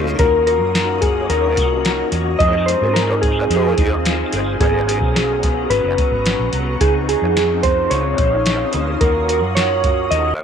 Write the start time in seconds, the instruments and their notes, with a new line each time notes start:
Already playing: fingered electric bass D2, clean electric guitar F3 C4 D#4, tonewheel organ G#3 C#4 D#4 F4, ambient pad C#5 F5 C6 D#6
0.17 fingered electric bass D#2, clean electric guitar D#3 A#3 C#4 F#4, tonewheel organ A#3 C#4 F4, synth keys A#4, ambient pad C#5 D#5 A#5, kick, closed hi-hat
0.22 tonewheel organ F#4
0.46 clean electric guitar A#3 C#4 F#4, synth keys A#4, closed hi-hat
0.61 fingered electric bass F#2
0.74 clean electric guitar D#3 A#3 C#4 F#4, snare, closed hi-hat
1.01 clean electric guitar A#3 C#4 F#4, synth keys G#4, kick, closed hi-hat
1.29 fingered electric bass D#2, clean electric guitar D#3 A#3 C#4 F#4, synth keys A#4, closed hi-hat
1.56 fingered electric bass C2, clean electric guitar A#3 C#4 F#4, kick, closed hi-hat
1.84 clean electric guitar D#3 A#3 C#4 F#4, snare, closed hi-hat
2.11 fingered electric bass E2, clean electric guitar A#3 C#4 F#4, closed hi-hat
2.38 fingered electric bass F2, clean electric guitar F3 C4 D#4 G#4, tonewheel organ C4 D#4 F4, ambient pad C5 F5 G#5, synth keys D#5, kick, closed hi-hat
2.43 tonewheel organ G#4
2.66 clean electric guitar C4 D#4 G#4, synth keys C5, closed hi-hat
2.81 fingered electric bass G#2
2.94 clean electric guitar F3 C4 D#4 G#4, synth keys A#4, snare, closed hi-hat
3.21 clean electric guitar C4 D#4 G#4, synth keys G#4, kick, closed hi-hat
3.49 fingered electric bass F2, clean electric guitar F3 C4 D#4 G#4, closed hi-hat
3.76 fingered electric bass D#2, clean electric guitar C4 D#4 G#4, kick, closed hi-hat
4.04 clean electric guitar F3 C4 D#4 G#4, snare, closed hi-hat
4.31 fingered electric bass G1, clean electric guitar C4 D#4 G#4, closed hi-hat
4.58 fingered electric bass G#1, clean electric guitar G#2 F#3 B3 C#4, tonewheel organ B3 C#4 F#4, synth keys G#4, ambient pad B4 F#5 A#5 C#6, kick, closed hi-hat
4.63 tonewheel organ A#5
4.86 clean electric guitar F#3 B3 C#4, synth keys G#4, closed hi-hat
5.02 fingered electric bass B1, kick
5.14 clean electric guitar G#2 F#3 B3 C#4, snare, closed hi-hat
5.42 clean electric guitar F#3 B3 C#4, kick, snare, closed hi-hat
5.69 fingered electric bass G#1, clean electric guitar G#2 F#3 B3 C#4, synth keys B4, closed hi-hat
5.84 fingered electric bass F#1
5.97 clean electric guitar F#3 B3 C#4, kick, closed hi-hat
6.12 fingered electric bass G#1
6.25 clean electric guitar G#2 F#3 B3 C#4, snare, closed hi-hat
6.39 fingered electric bass A#1
6.52 fingered electric bass C2, clean electric guitar F#3 B3 C#4, closed hi-hat
6.79 fingered electric bass C#2, clean electric guitar C#3 F3 C4 D#4, tonewheel organ C#4 D#4 E4, synth keys G#4, ambient pad C#5 F5 C6 D#6, kick, closed hi-hat
6.84 tonewheel organ G#4
6.89 tonewheel organ F4
7.08 clean electric guitar F3 C4 D#4, synth keys G#4, closed hi-hat
7.22 fingered electric bass F2
7.35 clean electric guitar C#3 F3 C4 D#4, snare, closed hi-hat
7.62 clean electric guitar F3 C4 D#4, synth keys C5, kick, closed hi-hat
7.90 fingered electric bass C#2, clean electric guitar C#3 F3 C4 D#4, synth keys C#5, closed hi-hat
8.18 fingered electric bass A#1, clean electric guitar F3 C4 D#4, kick, closed hi-hat
8.46 clean electric guitar C#3 F3 C4 D#4, snare, closed hi-hat
8.73 fingered electric bass D2, clean electric guitar F3 C4 D#4, closed hi-hat
8.99 fingered electric bass D#2, clean electric guitar D#3 A#3 C#4 F#4, tonewheel organ C#4 F4 F#4, synth keys A#4, ambient pad C#5 D#5 A#5, kick, closed hi-hat
9.04 tonewheel organ A#4
9.28 clean electric guitar A#3 C#4 F#4, synth keys A#4, closed hi-hat
9.42 fingered electric bass F#2
9.55 clean electric guitar D#3 A#3 C#4 F#4, synth keys C#5, snare, closed hi-hat
9.83 clean electric guitar A#3 C#4 F#4, kick, closed hi-hat
10.10 fingered electric bass D#2, clean electric guitar D#3 A#3 C#4 F#4, synth keys D#5, closed hi-hat